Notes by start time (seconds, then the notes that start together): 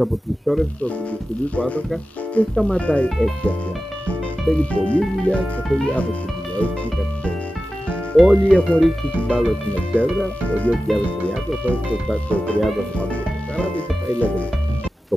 0.57 D2, long guiro
0.89 D4 F4 A4, short guiro
1.05 short guiro
1.21 A1, long guiro
1.52 F2 D4 F4 A4, short guiro
1.69 short guiro
1.84 D2, long guiro
2.16 D4 F4 A4, short guiro
2.32 short guiro
2.48 A1, long guiro
2.79 F2 D4 F4 C5, short guiro
2.96 short guiro
3.11 D2 A4, high conga, long guiro
3.28 C5
3.43 F2 D4 F4 A4, high conga, short guiro
3.59 short guiro
3.75 A1 D5, high conga, long guiro
3.92 D5
4.07 A1 D4 F4 A4, high conga, short guiro
4.23 C5, short guiro
4.38 D2 D5, high conga, long guiro
4.70 F2 D4 F4 G4, high conga, short guiro
4.86 short guiro
5.02 A1 A4, high conga, long guiro
5.18 G4
5.33 A1 D4 F4 A4, high conga, short guiro
5.49 short guiro
5.65 D2 A4, high conga, long guiro
5.81 C5
5.97 F2 D4 F4 C5, high conga, short guiro
6.13 short guiro
6.29 A1 D5, high conga, long guiro
6.45 D5
6.60 A1 D4 F4 A4, high conga, short guiro
6.76 C5, short guiro
6.92 D2 D5, high conga, long guiro
7.24 F2 D4 F4 G4 A4, high conga, short guiro
7.40 short guiro
7.55 A1 A4, high conga, long guiro
7.72 G4
7.87 A1 D4 F4 A4, high conga, short guiro
8.03 short guiro
8.19 D2 F5, high conga, high timbale, long guiro
8.50 F2 D4 F4 A4 D5, high conga, high timbale, short guiro
8.66 F5, high timbale, short guiro
8.82 A1 D5, high conga, high timbale, long guiro
8.98 D5
9.14 A1 D4 F4 A4, high conga, high timbale, short guiro
9.29 C5, high timbale, short guiro
9.45 D2 D5, high conga, high timbale, long guiro
9.61 D5
9.77 F2 D4 F4 C5, high conga, high timbale, short guiro
9.93 high timbale, short guiro
10.09 A1 D5, high conga, high timbale, long guiro
10.41 A1 D4 F4 A4, high conga, high timbale, low timbale, short guiro
10.57 high timbale, short guiro
10.72 D2 A4, high conga, high timbale, long guiro
10.90 C5
11.04 F2 D4 F4 A4, high conga, high timbale, short guiro
11.20 high timbale, short guiro
11.36 A1 D5, high conga, high timbale, long guiro
11.52 D5
11.67 A1 D4 F4 G4, high conga, high timbale, short guiro
11.84 C5, high timbale, short guiro
11.99 D2, high conga, high timbale, long guiro
12.31 F2 D4 F4 A4, high conga, high timbale, short guiro
12.47 C5, high timbale, short guiro
12.63 A1 D5, high conga, high timbale, long guiro
12.79 low timbale
12.94 A1 D4 F4 A4, high conga, short guiro
13.10 A4, low timbale, short guiro
13.26 D2 A4, cowbell, high conga, long guiro
13.58 F2 D4 F4 A4 C5, cowbell, high conga, short guiro
13.74 short guiro
13.90 F2 D5, cowbell, high conga, long guiro
14.21 A1 D4 F4 G4, cowbell, high conga, low timbale, short guiro
14.37 short guiro
14.53 D2 D5, cowbell, high conga, long guiro
14.68 low conga
14.84 F2 D4 F4 A4 C5, cowbell, high conga, short guiro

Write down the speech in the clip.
από τη συσσόρευση του διοξιδίου του άνθρακα δεν σταματάει έτσι απλά. Θέλει πολλή δουλειά και θέλει άμεση δουλειά, όχι με καθυστέρηση. Όλοι έχουν ρίξει την μπάλα στην εξέδρα το 2030, το, το 30 θα πάμε για το 40 και πάει λέγοντας. Το